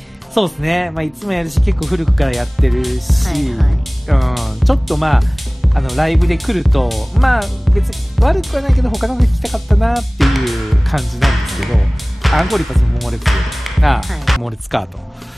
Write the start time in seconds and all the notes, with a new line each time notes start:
1.57 kick
1.83 open hi-hat
2.08 kick
2.33 open hi-hat
2.59 kick
2.84 open hi-hat
3.10 kick
3.35 open hi-hat
3.60 kick
3.86 open hi-hat
4.11 kick
4.37 open hi-hat
4.62 kick
4.88 open hi-hat
5.13 kick
5.38 open hi-hat
5.64 kick
5.89 open hi-hat
6.15 kick
6.40 open hi-hat
6.66 kick
6.91 open hi-hat
7.16 kick
7.42 open hi-hat
7.67 kick
7.93 open hi-hat
8.18 kick
8.44 open hi-hat
8.69 kick
8.94 open hi-hat
9.20 kick
9.45 open hi-hat
9.71 kick
9.96 open hi-hat
10.22 kick, clap
10.36 finger snap
10.47 open hi-hat
10.72 kick
10.98 open hi-hat
11.23 kick, clap
11.49 open hi-hat
11.63 finger snap
11.74 kick
11.99 open hi-hat
12.25 kick, clap
12.39 finger snap
12.50 open hi-hat
12.76 kick
13.01 open hi-hat
13.27 kick, clap
13.52 open hi-hat
13.66 finger snap
13.77 kick
14.03 open hi-hat
14.28 kick, clap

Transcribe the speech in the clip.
そうですね。まあいつもやるし、結構古くからやってるし、はいうん。ちょっとまあ、あの、ライブで来ると、まあ別に悪くはないけど他のが聞きたかったなっていう感じなんですけど、アンコール一発目猛烈。ああ、はい猛烈かと。